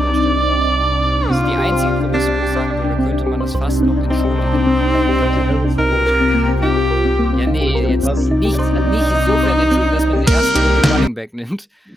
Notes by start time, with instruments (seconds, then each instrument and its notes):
Already playing: analog synth bass C2, analog synth pad C3 C4 D4 D#4, tenor saxophone D5
1.29 analog synth bass C2, synth arpeggio sound C4, tenor saxophone F4, analog synth pad G4
1.44 synth arpeggio sound D4
1.58 synth arpeggio sound G4
1.72 synth arpeggio sound C5
1.86 synth arpeggio sound D5
2.00 synth arpeggio sound D4
2.14 synth arpeggio sound C4, tenor saxophone D4
2.28 synth arpeggio sound D4
2.42 synth arpeggio sound G4
2.56 synth arpeggio sound C5
2.70 synth arpeggio sound D5
2.84 synth arpeggio sound D4
2.98 synth arpeggio sound C4
3.12 synth arpeggio sound D4
3.26 synth arpeggio sound G4
3.40 synth arpeggio sound C5
3.54 analog synth bass C2, analog synth pad C4 D4 D#4, synth arpeggio sound C5
3.69 synth arpeggio sound D4
3.83 synth arpeggio sound C4
3.97 synth arpeggio sound D4
4.10 tenor saxophone C4, synth arpeggio sound D#4
4.25 synth arpeggio sound G4
4.39 synth arpeggio sound C5
4.53 synth arpeggio sound D4
4.67 synth arpeggio sound C4
4.81 synth arpeggio sound D4
4.95 synth arpeggio sound D#4
5.09 synth arpeggio sound G4
5.23 synth arpeggio sound C5
5.37 synth arpeggio sound D4
5.50 synth arpeggio sound C4
5.65 synth arpeggio sound D4
5.78 analog synth bass C2, synth arpeggio sound D#4, analog synth pad F4 G4, tenor saxophone A#4
5.92 synth arpeggio sound G4
6.07 synth arpeggio sound A#4
6.21 synth arpeggio sound C4
6.34 synth arpeggio sound A#3
6.49 synth arpeggio sound C4
6.63 synth arpeggio sound D#4, tenor saxophone G4
6.77 synth arpeggio sound G4
6.91 synth arpeggio sound A#4
7.05 synth arpeggio sound C4
7.19 synth arpeggio sound A#3
7.33 synth arpeggio sound C4
7.47 synth arpeggio sound D#4
7.61 synth arpeggio sound G4
7.75 synth arpeggio sound A#4
7.89 synth arpeggio sound C4
8.03 analog synth bass C2, synth arpeggio sound C4, analog synth pad D#4 D5
8.17 synth arpeggio sound D4
8.31 synth arpeggio sound D#4
8.45 synth arpeggio sound G4
8.59 tenor saxophone D#4, synth arpeggio sound C5
8.73 synth arpeggio sound D4
8.87 synth arpeggio sound C4
9.01 synth arpeggio sound D4
9.15 synth arpeggio sound D#4
9.29 synth arpeggio sound G4
9.43 synth arpeggio sound C5
9.57 synth arpeggio sound D4
9.71 synth arpeggio sound C4
9.85 synth arpeggio sound D4
9.99 synth arpeggio sound D#4
10.13 synth arpeggio sound G4
10.27 analog synth bass C2, analog synth pad C3 G3 A#3 D#4, synth arpeggio sound A#3, tenor saxophone A#4, synth bell A#4, kick, closed hi-hat, crash
10.41 synth arpeggio sound C4
10.55 analog synth bass C2, electric grand piano G3 A#3 C4 D#4 G4, synth arpeggio sound D#4, closed hi-hat
10.70 synth arpeggio sound G4
10.83 analog synth bass C2, synth arpeggio sound D#4, snare, closed hi-hat
10.97 electric grand piano G3 A#3 C4 D#4 G4, synth arpeggio sound C4